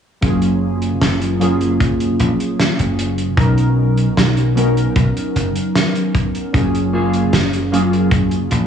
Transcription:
0.21 slap bass F#1, synth keys F#3 A#3 C#4 F4 G#4, kick, closed hi-hat
0.42 closed hi-hat
0.82 closed hi-hat
1.01 slap bass F#1, snare, closed hi-hat
1.21 closed hi-hat
1.40 synth keys F#3 A#3 C#4 F4 G#4, closed hi-hat
1.61 closed hi-hat
1.80 kick, closed hi-hat
2.00 closed hi-hat
2.20 slap bass A#1, closed hi-hat
2.40 closed hi-hat
2.60 snare, closed hi-hat
2.79 slap bass F#1, closed hi-hat
2.99 closed hi-hat
3.18 closed hi-hat
3.37 slap bass B1, synth keys F#3 B3 C#4 D#4 A#4, kick, closed hi-hat
3.58 closed hi-hat
3.97 closed hi-hat
4.17 slap bass B1, snare, closed hi-hat
4.37 closed hi-hat
4.55 synth keys F#3 B3 C#4 D#4 A#4, closed hi-hat
4.77 closed hi-hat
4.96 slap bass B1, kick, closed hi-hat
5.17 closed hi-hat
5.36 slap bass F#1, closed hi-hat
5.55 closed hi-hat
5.75 snare, closed hi-hat
5.95 closed hi-hat
6.15 kick, closed hi-hat
6.35 closed hi-hat
6.53 slap bass F#1, synth keys F#3 A#3 C#4 F4 G#4, kick, closed hi-hat
6.75 closed hi-hat
6.93 clean electric guitar A#3 F4 G#4
7.13 closed hi-hat
7.33 slap bass F#1, snare, closed hi-hat
7.53 closed hi-hat
7.71 synth keys F#3 A#3 C#4 F4 G#4, clean electric guitar A#3 F4 G#4, closed hi-hat
7.93 closed hi-hat
8.11 kick, closed hi-hat
8.31 closed hi-hat
8.51 slap bass A#1, muted clean electric guitar stroke, closed hi-hat

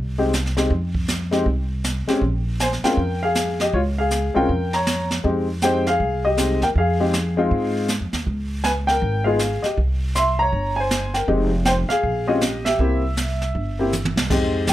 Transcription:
Already playing: upright bass C2
0.18 upright piano G#3 C4 D#4 G4
0.33 snare, hi-hat pedal
0.46 snare
0.57 upright piano G#3 C4 D#4 G4, snare
0.70 upright bass F2, brush sweep, kick
0.95 kick
1.08 snare, hi-hat pedal
1.31 upright piano G#3 C4 D#4 G4, snare
1.46 upright bass C2, brush sweep, kick
1.84 snare, hi-hat pedal
2.08 upright piano G#3 C4 C#4 G4, muted upright bass stroke, snare
2.21 upright bass A#1, brush sweep, kick
2.60 upright piano C5 G#5, snare, hi-hat pedal
2.73 snare
2.83 upright piano G#3 C4 C#4 F4 A#4 G5, muted upright bass stroke, snare
2.97 upright bass F2, brush sweep, kick
3.23 upright piano G#4 F5
3.35 snare, hi-hat pedal
3.60 upright piano G4 D#5, snare
3.73 upright bass C#2, upright piano F4 C#5, brush sweep, kick
3.98 upright piano G#4 F5
4.11 snare, hi-hat pedal
4.34 upright bass C2, upright piano G#3 C4 C#4 F4 A#4 G5
4.49 upright bass F2, brush sweep, kick
4.73 upright piano C#5 A#5, snare
4.86 snare, hi-hat pedal
5.11 snare
5.24 upright bass F2, upright piano G#3 C4 D#4 G4, brush sweep, kick
5.62 upright piano G#3 C4 D#4 G4 C5 G5, snare, hi-hat pedal
5.87 upright piano G#4 F5, snare
6.00 upright bass C2, brush sweep, kick
6.25 upright piano G4 D#5
6.37 upright piano G#3 C4 D#4 G4, snare, hi-hat pedal
6.61 upright bass D#2, upright piano A#4 G5, snare
6.76 upright bass F2, upright piano G#4 F5, brush sweep, kick
7.00 upright piano G#3 C4 D#4 G4
7.13 snare, hi-hat pedal
7.37 upright piano G#3 C4 D#4 F4
7.51 upright bass G#2, brush sweep, kick
7.88 snare, hi-hat pedal
8.01 upright bass F2
8.13 upright bass D#2, snare
8.27 upright bass C#2, brush sweep, kick
8.64 upright piano B4 G#5, snare, hi-hat pedal
8.87 upright piano A#4 G5, snare
9.02 upright bass G#1, brush sweep, kick
9.24 upright piano G#3 B3 D#4 F4 G#4 F5
9.39 snare, hi-hat pedal
9.62 upright piano G4 D#5, muted upright bass stroke, snare
9.77 upright bass C2, brush sweep, kick
10.15 upright piano E5 C6, snare, hi-hat pedal
10.39 upright piano C#5 A#5
10.52 upright bass G1, brush sweep, kick
10.76 upright piano C5 G#5
10.90 snare, hi-hat pedal
11.14 upright piano A#4 G5, snare
11.28 upright bass F1, upright piano G#3 C4 D#4 G4, brush sweep, kick
11.65 upright piano C5 G5, snare, hi-hat pedal
11.89 upright piano G#4 F5, muted upright bass stroke, snare
12.03 upright bass A#1, brush sweep, kick
12.27 upright piano G#3 C4 C#4 F4 G4 D#5
12.41 snare, hi-hat pedal
12.65 upright piano G4 E5, snare
12.79 upright bass C2, upright piano A#3 C4 E4 G4, brush sweep, kick
13.17 snare, hi-hat pedal
13.41 snare
13.55 upright bass G1, brush sweep, kick
13.79 upright piano A#3 C4 E4 G4
13.93 hi-hat pedal, mid tom
14.05 mid tom
14.16 upright bass C2, snare
14.30 upright bass F2, upright piano G#3 C4 D#4 G4, brush sweep, kick, snare, crash
14.67 upright bass C#2, upright piano G5, kick, snare, hi-hat pedal

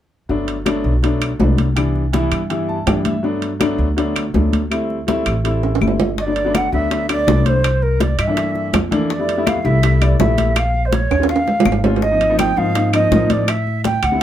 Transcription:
0.29 upright bass G1, grand piano F#3 A3 B3 D4, high conga
0.48 high conga, high timbale
0.66 grand piano F#3 A3 B3 D4, high conga, high timbale, low timbale, claves
0.84 upright bass B1, high conga
1.03 grand piano F#3 A3 B3 D4, high conga, high timbale
1.21 high conga, high timbale, claves
1.39 upright bass C2, grand piano F#3 A3 B3 D4, high conga, low timbale
1.58 high conga, high timbale
1.76 grand piano E3 G3 B3 D4, high conga, high timbale, claves
1.96 high conga
2.13 grand piano E3 G3 B3 E4, high conga, high timbale, low timbale
2.31 upright bass G2, high conga, high timbale, claves
2.50 grand piano E3 G3 B3 E4, high conga, high timbale
2.68 grand piano A5, high conga
2.86 upright bass G2, grand piano E3 G3 B3 D4 G5, high conga, high timbale, low timbale, claves
3.05 grand piano E5, high conga, high timbale
3.23 grand piano F#3 A3 B3 D4, high conga
3.42 high conga, high timbale
3.60 grand piano F#3 A3 B3 D4, high conga, high timbale, low timbale, claves
3.78 upright bass D2, high conga
3.97 grand piano F#3 A3 B3 D4, high conga, high timbale
4.16 high conga, high timbale, claves
4.34 upright bass D2, grand piano F#3 A3 B3 D4, high conga, low timbale
4.53 high conga, high timbale
4.70 grand piano G3 A3 C4 E4, high conga, high timbale, claves
4.90 high conga
5.07 grand piano G3 A3 C4 E4, high conga, high timbale, low timbale
5.26 upright bass A1, high conga, high timbale, claves
5.44 grand piano G3 A3 C4 E4, high conga, high timbale
5.63 high conga, high timbale
5.75 high timbale
5.81 upright bass G1, grand piano G3 A3 C4 E4, high conga, claves
5.88 low timbale
6.00 high conga, low timbale
6.18 flute D5, bansuri D#5, high bongo, high conga
6.24 grand piano F#3 A3 B3 D4, bansuri D5
6.36 high conga, high timbale
6.45 grand piano F#3 A3 B3 D4
6.54 flute F#5, bansuri F#5, high bongo, high conga, high timbale, low timbale, claves
6.72 upright bass D2, grand piano F#3 A3 B3 D4, flute E5, bansuri E5, high bongo, high conga
6.90 grand piano F#3 A3 B3 D4, high bongo, high conga, high timbale
7.09 grand piano F#3 A3 B3 D4, flute D5, bansuri D5, high bongo, high conga, high timbale, claves
7.27 upright bass C2, grand piano F#3 A3 B3 D4, high bongo, low bongo, high conga, low timbale
7.46 flute C5, bansuri C#5, high bongo, high conga, high timbale
7.50 bansuri C5
7.64 high bongo, high timbale, claves
7.82 flute A#4, bansuri A#4, high conga
8.00 flute D5, bansuri D5, high bongo, high conga, high timbale, low timbale
8.18 upright bass G2, bansuri D#5, flute E5, high bongo, high conga, high timbale, claves
8.27 grand piano E3 A3 A#3 D4, bansuri E5
8.37 high bongo, high conga, high timbale
8.55 high bongo, high conga
8.73 upright bass F2, high bongo, low bongo, high conga, high timbale, low timbale, claves
8.91 grand piano E3 A3 A#3 D4, high bongo, high conga, high timbale
9.10 flute D5, bansuri D5, high bongo, high conga
9.19 grand piano G3 A3 B3 E4
9.29 high conga, high timbale
9.37 grand piano G3 A3 B3 E4
9.46 flute F5, bansuri F5, high bongo, high conga, high timbale, low timbale, claves
9.64 upright bass C2, grand piano G3 A3 B3 E4, flute E5, bansuri E5, high bongo, high conga
9.82 grand piano G3 A3 B3 E4, high bongo, high conga, high timbale
10.00 grand piano G3 A3 B3 E4, flute D5, bansuri D5, high bongo, high conga, high timbale, claves
10.19 upright bass A#1, grand piano G3 A3 B3 E4, flute E5, bansuri E5, high bongo, low bongo, high conga, low timbale
10.38 high bongo, high conga, high timbale
10.56 flute F5, bansuri F5, high bongo, high conga, high timbale, claves
10.74 high conga
10.85 flute C5, bansuri C5
10.92 flute C#5, bansuri C#5, high bongo, high conga, high timbale, low timbale
11.11 upright bass D#2, high bongo, high conga, high timbale, claves
11.20 grand piano G#3 C4 C#4 F4, high timbale
11.29 flute F5, bansuri F5, high bongo, high conga
11.36 high timbale
11.47 high bongo, high conga, low timbale
11.60 low timbale
11.65 upright bass G#1, high bongo, low bongo, high conga, claves
11.72 low timbale
11.84 grand piano G3 C4 C#4 F4, high bongo, high conga, low timbale
11.96 low timbale
12.02 flute D#5, bansuri D#5, high bongo, high conga
12.10 grand piano F3 A#3 C4 D#4
12.21 high conga, high timbale
12.29 grand piano F3 A#3 C4 D#4
12.39 flute G5, bansuri G5, high bongo, high conga, high timbale, low timbale, claves
12.56 upright bass G#2, grand piano F3 A#3 C4 D#4, flute F5, bansuri F5, high bongo, high conga
12.75 grand piano F3 A#3 C4 D#4, high bongo, high conga, high timbale
12.93 grand piano F3 A#3 C4 D#4, flute D#5, bansuri D#5, high bongo, high conga, high timbale, claves
13.11 upright bass A2, grand piano F3 C4 D#4 A#4, high bongo, low bongo, high conga, low timbale
13.30 flute D5, bansuri D5, high bongo, high conga, high timbale
13.48 flute E5, bansuri E5, high bongo, high conga, high timbale, claves
13.67 high conga
13.84 flute G5, bansuri G5, high bongo, high conga, high timbale, low timbale
14.03 upright bass D2, flute F#5, bansuri F#5, high bongo, high conga, high timbale, claves
14.11 grand piano G3 B3 C4 E4

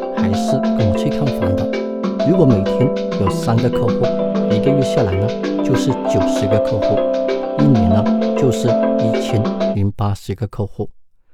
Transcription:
Already playing: kalimba G4
0.02 kalimba G5
0.17 kalimba A3, maracas
0.33 kalimba F5, maracas
0.48 kalimba E5
0.63 kalimba A3, maracas
0.79 kalimba C5, maracas
0.95 kalimba A4
1.11 maracas
1.26 kalimba D5, maracas
1.42 kalimba C4 C5
1.58 maracas
1.73 kalimba G4, maracas
2.03 kalimba G3, maracas
2.19 kalimba E5, maracas
2.34 kalimba D5
2.50 kalimba G3, maracas
2.66 kalimba B4, maracas
2.80 kalimba G4
2.96 maracas
3.12 kalimba F3, maracas
3.27 kalimba E3 E4
3.43 maracas
3.57 kalimba B3, maracas
3.73 kalimba B4
3.88 kalimba G3, maracas
4.03 kalimba G3 E5, maracas
4.19 kalimba B4 D5
4.35 kalimba G3 A4, maracas
4.50 kalimba G4 B4, maracas
4.66 kalimba G4 E5
4.82 maracas
4.96 kalimba G3 A4 B4, maracas
5.12 kalimba G4
5.28 maracas
5.43 kalimba D4, maracas
5.59 kalimba D5
5.74 kalimba C4 G4, maracas
5.89 kalimba C4 A5
6.05 kalimba E5 G5
6.20 kalimba C4 D5, maracas
6.36 kalimba C5 E5, maracas
6.51 kalimba C5 A5
6.67 maracas
6.82 kalimba C4 D5 E5, maracas
6.97 kalimba C5
7.14 maracas
7.28 kalimba G4, maracas
7.43 kalimba G5
7.59 kalimba A3 C5, maracas
7.74 kalimba A3 F5, maracas
7.91 kalimba E5
8.05 kalimba A3 B4, maracas
8.21 kalimba A4 C5, maracas
8.36 kalimba A4 F5
8.53 maracas
8.68 kalimba C4 D5 E5, maracas
8.83 kalimba C4 C5
8.99 maracas
9.14 kalimba G4, maracas
9.29 kalimba G5
9.45 kalimba G3 C5, maracas
9.60 kalimba G3 E5, maracas

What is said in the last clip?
还是跟我去看房的。如果每天有三个客户，一个月下来呢，就是九十个客户，一年呢就是一千零八十个客户。